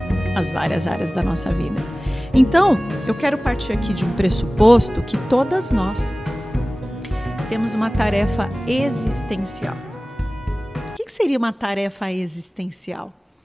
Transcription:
Already playing: F#3 B3 D#4 F#4 G#4 B4
0.09 F#2 C#3 A#3 C#4 D#4 F#4 A#4 D#5, kick, closed hi-hat
0.25 F#4
0.37 C#4 D#4 F#4 A#4, closed hi-hat
0.54 D#4
0.65 F#2 C#4 D#4 F#4 G#4 D#5, snare, clap, closed hi-hat, tambourine
0.83 closed hi-hat
0.94 C#4 D#4 F#4 A#4, closed hi-hat
1.10 snare
1.22 C#4 D#4 F#4 A#4 C#5, kick, closed hi-hat
1.49 C#4 D#4 F#4 A#4, kick, closed hi-hat
1.77 C#4 D#4 F#4 A#4, snare, clap, closed hi-hat, tambourine
1.93 closed hi-hat
2.06 C#4 D#4 F#4 A#4, kick, open hi-hat
2.33 C#2 G#2 F3 G#3 A#3 C#4 F4 G#4 A#4, kick, closed hi-hat
2.61 C#4 F4 C#5, closed hi-hat
2.77 C#2 F4
2.89 C#4 D#4 F4 G#4 A#4 C#5, snare, clap, closed hi-hat, tambourine
3.17 C#4 F4 G#4 A#4, closed hi-hat
3.33 C#4, snare
3.44 C#4 F4 G#4 A#4, kick, closed hi-hat
3.73 C#2 A#3 C#4 F4 G#4 A#4, kick, closed hi-hat
4.01 A#3 C#4 F4 G#4 A#4, snare, clap, closed hi-hat, tambourine
4.30 A#2 C#4 F4 G#4 A#4, kick, open hi-hat
4.58 B2 D#3 B3 D#4 G#4 B4, kick, closed hi-hat
4.73 F#4
4.86 B3 D#4 G#4 B4, closed hi-hat
5.02 D#4
5.14 B2 B3 C#4 D#4 G#4 A#4 B4, snare, clap, closed hi-hat, tambourine
5.31 closed hi-hat
5.42 B3 D#4 G#4 B4, closed hi-hat
5.70 B3 D#4 G#4 A#4 B4, kick, closed hi-hat
5.98 B3 D#4 G#4 B4, kick, closed hi-hat
6.26 B3 D#4 G#4 B4, snare, clap, closed hi-hat, tambourine
6.54 B2 F#3 B3 D#4 F#4 B4, kick, open hi-hat
6.82 B3, closed hi-hat
7.11 B3 D#4 F#4 C#5, kick, closed hi-hat
7.26 B2 D#4
7.38 B3 C#4 D#4 F#4 G#4 B4, snare, clap, closed hi-hat, tambourine
7.55 closed hi-hat
7.67 B3 D#4 F#4 B4, closed hi-hat
7.82 B3, snare
7.94 F#2 A#2 C#3 A#3 C#4 F#4 A#4, kick, closed hi-hat
8.22 F#2 A#3 C#4 F#4 A#4, kick, closed hi-hat
8.50 A#3 C#4 F4 F#4 A#4, snare, tambourine
8.67 snare
8.78 A#2 A#3 C#4 F#4 A#4, snare
8.95 snare
9.07 B2 B3 D#4 F#4 G#4 B4, kick, closed hi-hat
9.35 B3 D#4 F#4 C#5, closed hi-hat
9.63 B2 B3 D#4 F#4 B4, snare, clap, closed hi-hat
9.91 B3 D#4 F#4 B4, closed hi-hat
10.07 snare
10.19 B3 D#4 F#4 B4, kick, closed hi-hat
10.47 B3 D#4 F#4 G#4, kick, closed hi-hat
10.75 B3 D#4 F#4 G#4 B4, snare, clap, closed hi-hat

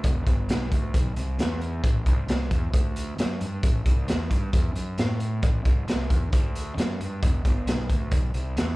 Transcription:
0.04 E1, kick, closed hi-hat
0.26 G1, kick, closed hi-hat
0.49 B1, snare, closed hi-hat
0.72 D2, kick, closed hi-hat
0.94 B1, kick, closed hi-hat
1.16 C2, closed hi-hat
1.38 E2, snare, closed hi-hat
1.61 closed hi-hat
1.84 A1, kick, closed hi-hat
2.06 C2, kick, closed hi-hat
2.28 C2, snare, closed hi-hat
2.51 E2, kick, closed hi-hat
2.73 D2, kick, closed hi-hat
2.96 closed hi-hat
3.19 F#2, snare, closed hi-hat
3.41 G2, closed hi-hat
3.63 A1, kick, closed hi-hat
3.86 C2, kick, closed hi-hat
4.08 E2, snare, closed hi-hat
4.31 G2, kick, closed hi-hat
4.53 E2, kick, closed hi-hat
4.75 F#2, closed hi-hat
4.98 A2, snare, closed hi-hat
5.20 closed hi-hat
5.43 A1, kick, closed hi-hat
5.65 C2, kick, closed hi-hat
5.87 C2, snare, closed hi-hat
6.10 E2, kick, closed hi-hat
6.33 D2, kick, closed hi-hat
6.55 closed hi-hat
6.77 F#2, snare, closed hi-hat
7.00 G2, closed hi-hat
7.23 E1, kick, closed hi-hat
7.45 G1, kick, closed hi-hat
7.67 B1, snare, closed hi-hat
7.90 D2, kick, closed hi-hat
8.11 B1, kick, closed hi-hat
8.34 C2, closed hi-hat
8.57 E2, snare, closed hi-hat

